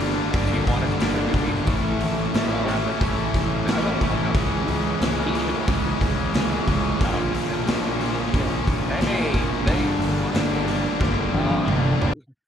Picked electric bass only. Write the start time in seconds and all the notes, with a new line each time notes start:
Already playing: G1
0.34 G1
0.67 G1
1.01 G1
1.34 G1
1.67 A1
2.01 A1
2.34 A1
3.01 A1
3.35 A1
3.68 A1
4.02 A1
4.34 C#2
4.68 C#2
5.01 C#2
5.68 C#2
6.02 C#2
6.35 C#2
6.68 C#2
7.01 A#1
7.34 A#1
7.67 A#1
8.34 A#1
8.67 A#1
9.01 A#1
9.34 A#1
9.67 G1
9.99 G1
10.34 G1
11.01 G1
11.33 G1
11.67 G1
12.01 G1